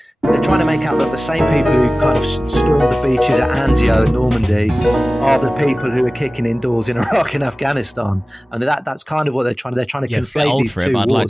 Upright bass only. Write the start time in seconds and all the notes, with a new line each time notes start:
0.24 B1
1.38 F#1
2.40 A#1
2.53 B1
3.42 D#2
3.54 C2
3.66 B1
4.42 F#2
4.82 B1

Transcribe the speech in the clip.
they're trying to make out that the same people who kind of stormed the beaches at Anzio mm. in Normandy are the people who are kicking indoors in Iraq and Afghanistan, and that that's kind of what they're trying to they're trying to yeah, conflate these two it, I'd like